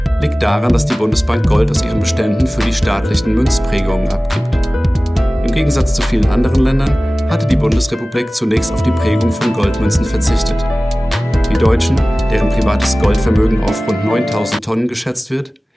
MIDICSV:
0, 0, Header, 1, 7, 480
1, 0, Start_track
1, 0, Key_signature, 0, "minor"
1, 0, Tempo, 425532
1, 67, Time_signature, 4, 2, 24, 8
1, 16454, End_track
2, 0, Start_track
2, 0, Title_t, "Flute"
2, 0, Program_c, 0, 73
2, 9660, Note_on_c, 0, 83, 124
2, 10578, Note_off_c, 0, 83, 0
2, 10627, Note_on_c, 0, 81, 93
2, 11078, Note_off_c, 0, 81, 0
2, 11586, Note_on_c, 0, 80, 97
2, 12501, Note_off_c, 0, 80, 0
2, 12548, Note_on_c, 0, 76, 94
2, 12998, Note_off_c, 0, 76, 0
2, 13510, Note_on_c, 0, 81, 121
2, 14423, Note_off_c, 0, 81, 0
2, 14466, Note_on_c, 0, 79, 102
2, 14917, Note_off_c, 0, 79, 0
2, 15429, Note_on_c, 0, 77, 120
2, 16454, Note_off_c, 0, 77, 0
2, 16454, End_track
3, 0, Start_track
3, 0, Title_t, "Harp"
3, 0, Program_c, 1, 46
3, 0, Note_on_c, 1, 72, 83
3, 0, Note_on_c, 1, 74, 90
3, 67, Note_on_c, 1, 76, 101
3, 542, Note_off_c, 1, 74, 0
3, 547, Note_on_c, 1, 74, 87
3, 1261, Note_off_c, 1, 72, 0
3, 1265, Note_on_c, 1, 72, 84
3, 1507, Note_on_c, 1, 71, 90
3, 1574, Note_off_c, 1, 72, 0
3, 1983, Note_off_c, 1, 76, 0
3, 1988, Note_on_c, 1, 76, 110
3, 2462, Note_off_c, 1, 74, 0
3, 2467, Note_on_c, 1, 74, 90
3, 3187, Note_on_c, 1, 72, 73
3, 3255, Note_off_c, 1, 71, 0
3, 3428, Note_on_c, 1, 71, 83
3, 3495, Note_off_c, 1, 72, 0
3, 3667, Note_on_c, 1, 72, 84
3, 3734, Note_off_c, 1, 71, 0
3, 3903, Note_off_c, 1, 76, 0
3, 3907, Note_on_c, 1, 76, 103
3, 4383, Note_off_c, 1, 74, 0
3, 4388, Note_on_c, 1, 74, 86
3, 5102, Note_off_c, 1, 72, 0
3, 5107, Note_on_c, 1, 72, 86
3, 5345, Note_on_c, 1, 71, 95
3, 5413, Note_off_c, 1, 72, 0
3, 5821, Note_off_c, 1, 76, 0
3, 5825, Note_on_c, 1, 76, 114
3, 6300, Note_off_c, 1, 74, 0
3, 6305, Note_on_c, 1, 74, 91
3, 7026, Note_on_c, 1, 72, 71
3, 7094, Note_off_c, 1, 71, 0
3, 7265, Note_on_c, 1, 71, 84
3, 7333, Note_off_c, 1, 72, 0
3, 7504, Note_on_c, 1, 72, 78
3, 7572, Note_off_c, 1, 71, 0
3, 7740, Note_off_c, 1, 76, 0
3, 7745, Note_on_c, 1, 76, 104
3, 8221, Note_off_c, 1, 74, 0
3, 8225, Note_on_c, 1, 74, 88
3, 8942, Note_off_c, 1, 72, 0
3, 8946, Note_on_c, 1, 72, 87
3, 9187, Note_on_c, 1, 71, 94
3, 9254, Note_off_c, 1, 72, 0
3, 9662, Note_off_c, 1, 76, 0
3, 9667, Note_on_c, 1, 76, 117
3, 10142, Note_off_c, 1, 74, 0
3, 10146, Note_on_c, 1, 74, 89
3, 10867, Note_on_c, 1, 72, 74
3, 10934, Note_off_c, 1, 71, 0
3, 11107, Note_on_c, 1, 71, 84
3, 11175, Note_off_c, 1, 72, 0
3, 11345, Note_on_c, 1, 72, 88
3, 11413, Note_off_c, 1, 71, 0
3, 11582, Note_off_c, 1, 76, 0
3, 11586, Note_on_c, 1, 76, 103
3, 12062, Note_off_c, 1, 74, 0
3, 12067, Note_on_c, 1, 74, 89
3, 12784, Note_off_c, 1, 72, 0
3, 12788, Note_on_c, 1, 72, 88
3, 13029, Note_on_c, 1, 71, 93
3, 13096, Note_off_c, 1, 72, 0
3, 13504, Note_off_c, 1, 76, 0
3, 13509, Note_on_c, 1, 76, 118
3, 13985, Note_off_c, 1, 74, 0
3, 13989, Note_on_c, 1, 74, 92
3, 14709, Note_on_c, 1, 72, 73
3, 14777, Note_off_c, 1, 71, 0
3, 14949, Note_on_c, 1, 71, 87
3, 15017, Note_off_c, 1, 72, 0
3, 15187, Note_on_c, 1, 72, 80
3, 15255, Note_off_c, 1, 71, 0
3, 15423, Note_off_c, 1, 76, 0
3, 15427, Note_on_c, 1, 76, 104
3, 15903, Note_off_c, 1, 74, 0
3, 15908, Note_on_c, 1, 74, 89
3, 16454, Note_off_c, 1, 72, 0
3, 16454, Note_off_c, 1, 74, 0
3, 16454, Note_off_c, 1, 76, 0
3, 16454, End_track
4, 0, Start_track
4, 0, Title_t, "Grand piano"
4, 0, Program_c, 2, 0
4, 1974, Note_on_c, 2, 57, 98
4, 1983, Note_on_c, 2, 60, 88
4, 1991, Note_on_c, 2, 64, 84
4, 2001, Note_on_c, 2, 69, 108
4, 2184, Control_c, 2, 64, 127
4, 2841, Note_off_c, 2, 57, 0
4, 2846, Note_off_c, 2, 60, 0
4, 2850, Note_off_c, 2, 64, 0
4, 2854, Note_off_c, 2, 69, 0
4, 3174, Note_on_c, 2, 57, 78
4, 3183, Note_on_c, 2, 60, 77
4, 3192, Note_on_c, 2, 64, 70
4, 3201, Note_on_c, 2, 69, 84
4, 3826, Note_off_c, 2, 57, 0
4, 3831, Note_off_c, 2, 60, 0
4, 3835, Note_off_c, 2, 64, 0
4, 3839, Note_off_c, 2, 69, 0
4, 3895, Note_on_c, 2, 56, 88
4, 3903, Note_on_c, 2, 59, 84
4, 3912, Note_on_c, 2, 64, 94
4, 3921, Note_on_c, 2, 68, 113
4, 3922, Control_c, 2, 64, 0
4, 4150, Control_c, 2, 64, 127
4, 4762, Note_off_c, 2, 56, 0
4, 4766, Note_off_c, 2, 59, 0
4, 4770, Note_off_c, 2, 64, 0
4, 4775, Note_off_c, 2, 68, 0
4, 5095, Note_on_c, 2, 56, 75
4, 5103, Note_on_c, 2, 59, 71
4, 5112, Note_on_c, 2, 64, 71
4, 5122, Note_on_c, 2, 68, 88
4, 5531, Note_off_c, 2, 56, 0
4, 5535, Note_off_c, 2, 59, 0
4, 5540, Note_off_c, 2, 64, 0
4, 5545, Note_off_c, 2, 68, 0
4, 5575, Note_on_c, 2, 56, 71
4, 5583, Note_on_c, 2, 59, 67
4, 5592, Note_on_c, 2, 64, 65
4, 5601, Note_on_c, 2, 68, 79
4, 5796, Note_off_c, 2, 56, 0
4, 5800, Note_off_c, 2, 59, 0
4, 5805, Note_off_c, 2, 64, 0
4, 5809, Note_off_c, 2, 68, 0
4, 5813, Note_on_c, 2, 57, 92
4, 5822, Note_on_c, 2, 60, 89
4, 5831, Note_on_c, 2, 65, 86
4, 5839, Control_c, 2, 64, 0
4, 5839, Note_on_c, 2, 67, 108
4, 6058, Control_c, 2, 64, 127
4, 6681, Note_off_c, 2, 57, 0
4, 6685, Note_off_c, 2, 60, 0
4, 6689, Note_off_c, 2, 65, 0
4, 6694, Note_off_c, 2, 67, 0
4, 7013, Note_on_c, 2, 57, 77
4, 7022, Note_on_c, 2, 60, 72
4, 7030, Note_on_c, 2, 65, 75
4, 7040, Note_on_c, 2, 67, 84
4, 7666, Note_off_c, 2, 57, 0
4, 7670, Note_off_c, 2, 60, 0
4, 7674, Note_off_c, 2, 65, 0
4, 7679, Note_off_c, 2, 67, 0
4, 7733, Note_on_c, 2, 57, 98
4, 7742, Note_on_c, 2, 62, 93
4, 7751, Note_on_c, 2, 65, 84
4, 7760, Control_c, 2, 64, 0
4, 7760, Note_on_c, 2, 69, 106
4, 7945, Control_c, 2, 64, 127
4, 8601, Note_off_c, 2, 57, 0
4, 8605, Note_off_c, 2, 62, 0
4, 8610, Note_off_c, 2, 65, 0
4, 8614, Note_off_c, 2, 69, 0
4, 8719, Control_c, 2, 64, 0
4, 9653, Note_on_c, 2, 57, 97
4, 9662, Note_on_c, 2, 60, 93
4, 9671, Note_on_c, 2, 64, 84
4, 9679, Note_on_c, 2, 69, 109
4, 9901, Control_c, 2, 64, 127
4, 10521, Note_off_c, 2, 57, 0
4, 10525, Note_off_c, 2, 60, 0
4, 10530, Note_off_c, 2, 64, 0
4, 10534, Note_off_c, 2, 69, 0
4, 10853, Note_on_c, 2, 57, 78
4, 10862, Note_on_c, 2, 60, 81
4, 10871, Note_on_c, 2, 64, 74
4, 10880, Note_on_c, 2, 69, 86
4, 11506, Note_off_c, 2, 57, 0
4, 11510, Note_off_c, 2, 60, 0
4, 11514, Note_off_c, 2, 64, 0
4, 11519, Note_off_c, 2, 69, 0
4, 11574, Note_on_c, 2, 56, 91
4, 11583, Note_on_c, 2, 59, 88
4, 11592, Note_on_c, 2, 64, 97
4, 11601, Note_on_c, 2, 68, 119
4, 11602, Control_c, 2, 64, 0
4, 11782, Control_c, 2, 64, 127
4, 12441, Note_off_c, 2, 56, 0
4, 12446, Note_off_c, 2, 59, 0
4, 12450, Note_off_c, 2, 64, 0
4, 12454, Note_off_c, 2, 68, 0
4, 12773, Note_on_c, 2, 56, 79
4, 12783, Note_on_c, 2, 59, 79
4, 12791, Note_on_c, 2, 64, 74
4, 12800, Note_on_c, 2, 68, 90
4, 13210, Note_off_c, 2, 56, 0
4, 13215, Note_off_c, 2, 59, 0
4, 13219, Note_off_c, 2, 64, 0
4, 13224, Note_off_c, 2, 68, 0
4, 13253, Note_on_c, 2, 56, 73
4, 13262, Note_on_c, 2, 59, 70
4, 13271, Note_on_c, 2, 64, 65
4, 13279, Note_on_c, 2, 68, 83
4, 13475, Note_off_c, 2, 56, 0
4, 13480, Note_off_c, 2, 59, 0
4, 13484, Note_off_c, 2, 64, 0
4, 13488, Note_off_c, 2, 68, 0
4, 13492, Note_on_c, 2, 57, 94
4, 13501, Note_on_c, 2, 60, 98
4, 13510, Note_on_c, 2, 65, 90
4, 13520, Control_c, 2, 64, 0
4, 13520, Note_on_c, 2, 67, 116
4, 13733, Control_c, 2, 64, 127
4, 14360, Note_off_c, 2, 57, 0
4, 14365, Note_off_c, 2, 60, 0
4, 14369, Note_off_c, 2, 65, 0
4, 14374, Note_off_c, 2, 67, 0
4, 14694, Note_on_c, 2, 57, 80
4, 14703, Note_on_c, 2, 60, 76
4, 14711, Note_on_c, 2, 65, 73
4, 14720, Note_on_c, 2, 67, 91
4, 15346, Note_off_c, 2, 57, 0
4, 15350, Note_off_c, 2, 60, 0
4, 15354, Note_off_c, 2, 65, 0
4, 15359, Note_off_c, 2, 67, 0
4, 15414, Note_on_c, 2, 57, 101
4, 15423, Note_on_c, 2, 62, 95
4, 15431, Note_on_c, 2, 65, 85
4, 15440, Note_on_c, 2, 69, 109
4, 15443, Control_c, 2, 64, 0
4, 15629, Control_c, 2, 64, 127
4, 16281, Note_off_c, 2, 57, 0
4, 16286, Note_off_c, 2, 62, 0
4, 16290, Note_off_c, 2, 65, 0
4, 16294, Note_off_c, 2, 69, 0
4, 16454, End_track
5, 0, Start_track
5, 0, Title_t, "String section"
5, 0, Program_c, 3, 48
5, 9665, Note_on_c, 3, 64, 97
5, 9666, Note_on_c, 3, 48, 84
5, 9666, Note_on_c, 3, 52, 76
5, 9666, Note_on_c, 3, 57, 77
5, 11567, Note_off_c, 3, 48, 0
5, 11567, Note_off_c, 3, 57, 0
5, 11586, Note_on_c, 3, 56, 80
5, 11587, Note_on_c, 3, 47, 83
5, 13468, Note_off_c, 3, 52, 0
5, 13468, Note_off_c, 3, 64, 0
5, 13487, Note_off_c, 3, 56, 0
5, 13488, Note_off_c, 3, 47, 0
5, 13507, Note_on_c, 3, 48, 85
5, 13507, Note_on_c, 3, 55, 79
5, 13507, Note_on_c, 3, 57, 75
5, 13507, Note_on_c, 3, 65, 96
5, 15407, Note_off_c, 3, 57, 0
5, 15408, Note_off_c, 3, 48, 0
5, 15408, Note_off_c, 3, 55, 0
5, 15428, Note_on_c, 3, 50, 83
5, 15428, Note_on_c, 3, 53, 77
5, 15428, Note_on_c, 3, 57, 78
5, 16454, Note_off_c, 3, 50, 0
5, 16454, Note_off_c, 3, 53, 0
5, 16454, Note_off_c, 3, 57, 0
5, 16454, Note_off_c, 3, 65, 0
5, 16454, End_track
6, 0, Start_track
6, 0, Title_t, "808-style bass"
6, 0, Program_c, 4, 38
6, 67, Note_on_c, 4, 38, 110
6, 546, Note_on_c, 4, 45, 94
6, 563, Note_off_c, 4, 38, 0
6, 774, Note_off_c, 4, 45, 0
6, 786, Note_on_c, 4, 50, 109
6, 1017, Note_off_c, 4, 50, 0
6, 1268, Note_on_c, 4, 38, 107
6, 1508, Note_on_c, 4, 45, 102
6, 1525, Note_off_c, 4, 38, 0
6, 1621, Note_off_c, 4, 45, 0
6, 1626, Note_on_c, 4, 50, 105
6, 1972, Note_off_c, 4, 50, 0
6, 1987, Note_on_c, 4, 33, 110
6, 2217, Note_off_c, 4, 33, 0
6, 2228, Note_on_c, 4, 40, 108
6, 2458, Note_off_c, 4, 40, 0
6, 2707, Note_on_c, 4, 33, 112
6, 3068, Note_on_c, 4, 31, 97
6, 3085, Note_off_c, 4, 33, 0
6, 3181, Note_off_c, 4, 31, 0
6, 3188, Note_on_c, 4, 33, 110
6, 3427, Note_on_c, 4, 45, 101
6, 3444, Note_off_c, 4, 33, 0
6, 3541, Note_off_c, 4, 45, 0
6, 3546, Note_on_c, 4, 33, 113
6, 3788, Note_on_c, 4, 36, 96
6, 3805, Note_off_c, 4, 33, 0
6, 3901, Note_off_c, 4, 36, 0
6, 3908, Note_on_c, 4, 28, 107
6, 4867, Note_on_c, 4, 47, 100
6, 4884, Note_off_c, 4, 28, 0
6, 5095, Note_off_c, 4, 47, 0
6, 5108, Note_on_c, 4, 28, 109
6, 5347, Note_on_c, 4, 40, 99
6, 5364, Note_off_c, 4, 28, 0
6, 5461, Note_off_c, 4, 40, 0
6, 5466, Note_on_c, 4, 40, 105
6, 5582, Note_off_c, 4, 40, 0
6, 5587, Note_on_c, 4, 40, 103
6, 5817, Note_off_c, 4, 40, 0
6, 5827, Note_on_c, 4, 29, 116
6, 6057, Note_off_c, 4, 29, 0
6, 6067, Note_on_c, 4, 29, 102
6, 6307, Note_on_c, 4, 36, 97
6, 6324, Note_off_c, 4, 29, 0
6, 6535, Note_off_c, 4, 36, 0
6, 6545, Note_on_c, 4, 29, 105
6, 7007, Note_off_c, 4, 29, 0
6, 7027, Note_on_c, 4, 29, 112
6, 7266, Note_on_c, 4, 41, 104
6, 7283, Note_off_c, 4, 29, 0
6, 7381, Note_off_c, 4, 41, 0
6, 7385, Note_on_c, 4, 29, 107
6, 7627, Note_on_c, 4, 28, 99
6, 7644, Note_off_c, 4, 29, 0
6, 7741, Note_off_c, 4, 28, 0
6, 7746, Note_on_c, 4, 38, 108
6, 8227, Note_on_c, 4, 45, 100
6, 8243, Note_off_c, 4, 38, 0
6, 8455, Note_off_c, 4, 45, 0
6, 8465, Note_on_c, 4, 50, 105
6, 8696, Note_off_c, 4, 50, 0
6, 9666, Note_on_c, 4, 33, 112
6, 9897, Note_off_c, 4, 33, 0
6, 9906, Note_on_c, 4, 40, 109
6, 10267, Note_on_c, 4, 45, 98
6, 10284, Note_off_c, 4, 40, 0
6, 10387, Note_on_c, 4, 40, 103
6, 10404, Note_off_c, 4, 45, 0
6, 10501, Note_off_c, 4, 40, 0
6, 10867, Note_on_c, 4, 33, 113
6, 11106, Note_on_c, 4, 45, 101
6, 11123, Note_off_c, 4, 33, 0
6, 11220, Note_off_c, 4, 45, 0
6, 11226, Note_on_c, 4, 33, 108
6, 11466, Note_on_c, 4, 36, 101
6, 11483, Note_off_c, 4, 33, 0
6, 11580, Note_off_c, 4, 36, 0
6, 11586, Note_on_c, 4, 28, 112
6, 12547, Note_on_c, 4, 47, 101
6, 12564, Note_off_c, 4, 28, 0
6, 12775, Note_off_c, 4, 47, 0
6, 12788, Note_on_c, 4, 28, 111
6, 13027, Note_on_c, 4, 40, 104
6, 13044, Note_off_c, 4, 28, 0
6, 13141, Note_off_c, 4, 40, 0
6, 13146, Note_on_c, 4, 40, 103
6, 13492, Note_off_c, 4, 40, 0
6, 13507, Note_on_c, 4, 29, 114
6, 13737, Note_off_c, 4, 29, 0
6, 13747, Note_on_c, 4, 29, 108
6, 14227, Note_on_c, 4, 36, 101
6, 14244, Note_off_c, 4, 29, 0
6, 14683, Note_off_c, 4, 36, 0
6, 14709, Note_on_c, 4, 29, 111
6, 14947, Note_on_c, 4, 41, 102
6, 14964, Note_off_c, 4, 29, 0
6, 15061, Note_off_c, 4, 41, 0
6, 15067, Note_on_c, 4, 29, 114
6, 15307, Note_on_c, 4, 28, 101
6, 15323, Note_off_c, 4, 29, 0
6, 15421, Note_off_c, 4, 28, 0
6, 16454, End_track
7, 0, Start_track
7, 0, Title_t, "Drums"
7, 67, Note_on_c, 9, 36, 111
7, 180, Note_off_c, 9, 36, 0
7, 786, Note_on_c, 9, 36, 99
7, 899, Note_off_c, 9, 36, 0
7, 1028, Note_on_c, 9, 39, 108
7, 1140, Note_off_c, 9, 39, 0
7, 1268, Note_on_c, 9, 36, 89
7, 1381, Note_off_c, 9, 36, 0
7, 1508, Note_on_c, 9, 37, 91
7, 1620, Note_off_c, 9, 37, 0
7, 1626, Note_on_c, 9, 36, 92
7, 1739, Note_off_c, 9, 36, 0
7, 1747, Note_on_c, 9, 36, 97
7, 1860, Note_off_c, 9, 36, 0
7, 1987, Note_on_c, 9, 36, 115
7, 1987, Note_on_c, 9, 42, 86
7, 2100, Note_off_c, 9, 36, 0
7, 2100, Note_off_c, 9, 42, 0
7, 2346, Note_on_c, 9, 42, 81
7, 2459, Note_off_c, 9, 42, 0
7, 2706, Note_on_c, 9, 36, 96
7, 2710, Note_on_c, 9, 42, 85
7, 2819, Note_off_c, 9, 36, 0
7, 2823, Note_off_c, 9, 42, 0
7, 2948, Note_on_c, 9, 39, 111
7, 2948, Note_on_c, 9, 42, 73
7, 3061, Note_off_c, 9, 39, 0
7, 3061, Note_off_c, 9, 42, 0
7, 3188, Note_on_c, 9, 36, 92
7, 3188, Note_on_c, 9, 42, 72
7, 3301, Note_off_c, 9, 36, 0
7, 3301, Note_off_c, 9, 42, 0
7, 3546, Note_on_c, 9, 42, 80
7, 3547, Note_on_c, 9, 36, 93
7, 3659, Note_off_c, 9, 36, 0
7, 3659, Note_off_c, 9, 42, 0
7, 3907, Note_on_c, 9, 36, 109
7, 3907, Note_on_c, 9, 42, 84
7, 4020, Note_off_c, 9, 36, 0
7, 4020, Note_off_c, 9, 42, 0
7, 4266, Note_on_c, 9, 42, 83
7, 4379, Note_off_c, 9, 42, 0
7, 4630, Note_on_c, 9, 42, 82
7, 4742, Note_off_c, 9, 42, 0
7, 4867, Note_on_c, 9, 42, 70
7, 4868, Note_on_c, 9, 39, 107
7, 4980, Note_off_c, 9, 42, 0
7, 4981, Note_off_c, 9, 39, 0
7, 5108, Note_on_c, 9, 36, 90
7, 5221, Note_off_c, 9, 36, 0
7, 5228, Note_on_c, 9, 42, 83
7, 5340, Note_off_c, 9, 42, 0
7, 5466, Note_on_c, 9, 36, 93
7, 5579, Note_off_c, 9, 36, 0
7, 5587, Note_on_c, 9, 36, 95
7, 5589, Note_on_c, 9, 42, 86
7, 5699, Note_off_c, 9, 36, 0
7, 5702, Note_off_c, 9, 42, 0
7, 5709, Note_on_c, 9, 42, 81
7, 5821, Note_off_c, 9, 42, 0
7, 5827, Note_on_c, 9, 36, 111
7, 5827, Note_on_c, 9, 42, 85
7, 5939, Note_off_c, 9, 42, 0
7, 5940, Note_off_c, 9, 36, 0
7, 6186, Note_on_c, 9, 42, 83
7, 6298, Note_off_c, 9, 42, 0
7, 6546, Note_on_c, 9, 36, 99
7, 6549, Note_on_c, 9, 42, 82
7, 6658, Note_off_c, 9, 36, 0
7, 6662, Note_off_c, 9, 42, 0
7, 6786, Note_on_c, 9, 42, 76
7, 6787, Note_on_c, 9, 39, 111
7, 6899, Note_off_c, 9, 42, 0
7, 6900, Note_off_c, 9, 39, 0
7, 7027, Note_on_c, 9, 36, 89
7, 7027, Note_on_c, 9, 42, 72
7, 7140, Note_off_c, 9, 36, 0
7, 7140, Note_off_c, 9, 42, 0
7, 7385, Note_on_c, 9, 36, 91
7, 7385, Note_on_c, 9, 42, 82
7, 7498, Note_off_c, 9, 36, 0
7, 7498, Note_off_c, 9, 42, 0
7, 7745, Note_on_c, 9, 42, 84
7, 7746, Note_on_c, 9, 36, 111
7, 7858, Note_off_c, 9, 42, 0
7, 7859, Note_off_c, 9, 36, 0
7, 8105, Note_on_c, 9, 42, 84
7, 8218, Note_off_c, 9, 42, 0
7, 8465, Note_on_c, 9, 36, 97
7, 8468, Note_on_c, 9, 42, 84
7, 8578, Note_off_c, 9, 36, 0
7, 8581, Note_off_c, 9, 42, 0
7, 8706, Note_on_c, 9, 36, 107
7, 8706, Note_on_c, 9, 38, 91
7, 8819, Note_off_c, 9, 36, 0
7, 8819, Note_off_c, 9, 38, 0
7, 9666, Note_on_c, 9, 36, 113
7, 9666, Note_on_c, 9, 42, 86
7, 9779, Note_off_c, 9, 36, 0
7, 9779, Note_off_c, 9, 42, 0
7, 9909, Note_on_c, 9, 42, 65
7, 10022, Note_off_c, 9, 42, 0
7, 10389, Note_on_c, 9, 42, 85
7, 10501, Note_off_c, 9, 42, 0
7, 10626, Note_on_c, 9, 42, 75
7, 10627, Note_on_c, 9, 39, 115
7, 10739, Note_off_c, 9, 42, 0
7, 10740, Note_off_c, 9, 39, 0
7, 10865, Note_on_c, 9, 37, 89
7, 10866, Note_on_c, 9, 42, 73
7, 10867, Note_on_c, 9, 36, 93
7, 10978, Note_off_c, 9, 37, 0
7, 10979, Note_off_c, 9, 42, 0
7, 10980, Note_off_c, 9, 36, 0
7, 10986, Note_on_c, 9, 42, 85
7, 11099, Note_off_c, 9, 42, 0
7, 11226, Note_on_c, 9, 36, 96
7, 11338, Note_off_c, 9, 36, 0
7, 11586, Note_on_c, 9, 36, 114
7, 11586, Note_on_c, 9, 42, 84
7, 11699, Note_off_c, 9, 36, 0
7, 11699, Note_off_c, 9, 42, 0
7, 11828, Note_on_c, 9, 42, 67
7, 11941, Note_off_c, 9, 42, 0
7, 12309, Note_on_c, 9, 42, 86
7, 12422, Note_off_c, 9, 42, 0
7, 12547, Note_on_c, 9, 39, 115
7, 12547, Note_on_c, 9, 42, 77
7, 12659, Note_off_c, 9, 42, 0
7, 12660, Note_off_c, 9, 39, 0
7, 12787, Note_on_c, 9, 42, 72
7, 12788, Note_on_c, 9, 36, 95
7, 12900, Note_off_c, 9, 36, 0
7, 12900, Note_off_c, 9, 42, 0
7, 12906, Note_on_c, 9, 42, 86
7, 13019, Note_off_c, 9, 42, 0
7, 13027, Note_on_c, 9, 37, 91
7, 13028, Note_on_c, 9, 42, 64
7, 13140, Note_off_c, 9, 37, 0
7, 13141, Note_off_c, 9, 42, 0
7, 13146, Note_on_c, 9, 36, 97
7, 13259, Note_off_c, 9, 36, 0
7, 13389, Note_on_c, 9, 42, 80
7, 13502, Note_off_c, 9, 42, 0
7, 13507, Note_on_c, 9, 42, 88
7, 13508, Note_on_c, 9, 36, 114
7, 13620, Note_off_c, 9, 36, 0
7, 13620, Note_off_c, 9, 42, 0
7, 13750, Note_on_c, 9, 42, 67
7, 13863, Note_off_c, 9, 42, 0
7, 14230, Note_on_c, 9, 42, 82
7, 14343, Note_off_c, 9, 42, 0
7, 14468, Note_on_c, 9, 39, 109
7, 14468, Note_on_c, 9, 42, 76
7, 14581, Note_off_c, 9, 39, 0
7, 14581, Note_off_c, 9, 42, 0
7, 14707, Note_on_c, 9, 37, 93
7, 14709, Note_on_c, 9, 36, 91
7, 14709, Note_on_c, 9, 42, 74
7, 14820, Note_off_c, 9, 37, 0
7, 14821, Note_off_c, 9, 36, 0
7, 14821, Note_off_c, 9, 42, 0
7, 14828, Note_on_c, 9, 42, 87
7, 14941, Note_off_c, 9, 42, 0
7, 15067, Note_on_c, 9, 36, 96
7, 15180, Note_off_c, 9, 36, 0
7, 15428, Note_on_c, 9, 42, 87
7, 15541, Note_off_c, 9, 42, 0
7, 15670, Note_on_c, 9, 42, 65
7, 15783, Note_off_c, 9, 42, 0
7, 16150, Note_on_c, 9, 42, 87
7, 16262, Note_off_c, 9, 42, 0
7, 16387, Note_on_c, 9, 39, 115
7, 16387, Note_on_c, 9, 42, 75
7, 16454, Note_off_c, 9, 39, 0
7, 16454, Note_off_c, 9, 42, 0
7, 16454, End_track
0, 0, End_of_file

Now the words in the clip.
liegt daran, dass die Bundesbank Gold aus ihren Beständen für die staatlichen Münzprägungen abgibt. Im Gegensatz zu vielen anderen Ländern hatte die Bundesrepublik zunächst auf die Prägung von Goldmünzen verzichtet. Die Deutschen, deren privates Goldvermögen auf rund 9000 Tonnen geschätzt wird,